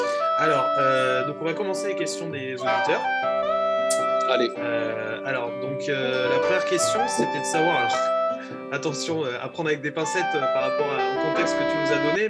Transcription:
Already playing: G3
0.03 E2 D5
0.22 E5
0.40 D4
0.61 E3
0.97 G3
1.17 B2
1.54 D4
1.74 E3 G4
2.10 D4
2.30 A2
2.66 C4 D5 E5 G5
2.86 E3 A5
3.05 G5
3.22 G3 E5
3.42 E2 E5
3.78 C4
3.98 E3 G4
4.35 C4
4.54 E2 E3 G3 D4 G4
4.90 D4
5.09 E3
5.46 G3
5.66 B2
6.02 B3
6.13 D4
6.24 E3 E4 B4
6.42 G4 A4 B4 D5
6.61 D4
6.80 A2 E3 G3 C4 G4 E5
6.98 A5
7.16 C4
7.36 E3
7.55 G5
7.73 G3
7.93 E2 E5
8.30 C4
8.50 E3 G4
8.88 C4
9.08 A2
9.44 C4
9.65 E3
10.02 G3 A5
10.21 E2 G5
10.42 E5
10.59 C4 D5
10.78 E3 G4 A4
10.98 G4
11.16 C4 E4
11.35 E2 E3 G3 A3 C4 D4 E4
11.73 D4
11.94 E3

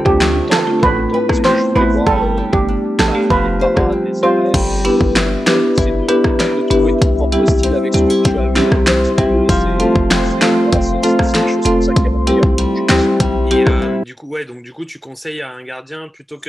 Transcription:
Already playing: D3 C4
0.05 D2 A3 C4 D4 F4 G4, kick
0.21 A3, finger snap, snare
0.52 C4 D4 F4 A4, finger snap, snare
0.67 A3 C4 D4 F4
0.83 A1 A2 B4, kick
1.13 C4 E4 B4
1.29 A3 B3 C4 E4, kick, cross-stick
1.44 C4 C5, snare
1.75 A1 A3 B3 C4 E4 B4
2.07 G1 G3 A4, kick
2.37 D4 G4
2.53 G1 A3 B3 D4 G4, kick
2.68 D4
2.99 A1 D4 G4 A4, finger snap, snare
3.15 A3 B3 D4 G4
3.30 F1 F3 B4, kick
3.61 F4 G4 C5
3.76 G1 G3 C4 F4 G4, kick, cross-stick
3.92 C4
4.23 G3 C4 F4 G4 C5
4.54 G1 G3 G4 D5 E5 B5, kick, closed hi-hat, crash
4.85 B3 D4 E4 G4 B4, closed hi-hat
5.01 G1, kick
5.16 E4, finger snap, snare, closed hi-hat
5.47 B3 D4 E4 G4 B4, finger snap, snare, closed hi-hat
5.78 G1 E4, kick, closed hi-hat
6.08 B3 D4 E4 G4 B4, closed hi-hat
6.24 kick, cross-stick
6.40 D5, snare, closed hi-hat
6.70 G1 B3 D4 E4 G4 B4, closed hi-hat
7.02 C2 C5 C6, kick, closed hi-hat
7.32 G3 C4 E4 G4, closed hi-hat
7.48 C2, kick
7.63 C4, closed hi-hat
7.94 D2 G3 C4 D4 E4 G4, closed hi-hat
8.10 E4
8.25 B1 C4, kick, closed hi-hat
8.56 G3 C4 E4 G4, snare, closed hi-hat
8.72 C2, kick, cross-stick
8.87 C5, finger snap, snare, closed hi-hat
9.18 B1 G3 C4 E4 G4, kick, closed hi-hat
9.49 F1 F3 A4 F5, kick, closed hi-hat
9.80 A3 C4 F4 A4, closed hi-hat
9.95 F1, kick
10.11 C4, finger snap, snare, closed hi-hat
10.41 A3 C4 F4 A4, finger snap, snare, closed hi-hat
10.72 F1 C4, kick, closed hi-hat
11.03 A3 C4 F4 A4, closed hi-hat
11.19 kick, cross-stick
11.34 A4, snare, closed hi-hat
11.65 F1 A3 C4 F4 A4, closed hi-hat
11.96 C2 G4 E5, kick, closed hi-hat
12.27 G3 C4 E4 G4, closed hi-hat
12.43 C2, kick
12.58 G3, closed hi-hat
12.89 D2 G3 C4 E4 G4, finger snap, snare, closed hi-hat
13.20 B1 G3, kick, closed hi-hat
13.51 G3 C4 E4 G4, closed hi-hat
13.67 C2, kick, cross-stick
13.82 E4

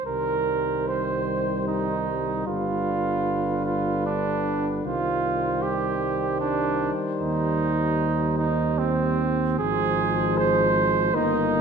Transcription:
0.05 C2 D#3 G3 A#4 C5
0.88 C5
1.68 D#4
2.47 G1 D3 F4 B4
3.66 F4
4.06 D4
4.84 C2 D#3 G3 F4 C5
5.62 G4
6.41 D4
7.20 D#2 D#4
8.38 D#4
8.78 C4
9.58 G#1 F3 G#3 G#4 C5
10.38 C5
11.14 G1 D#3 A#3 D#4 D#5

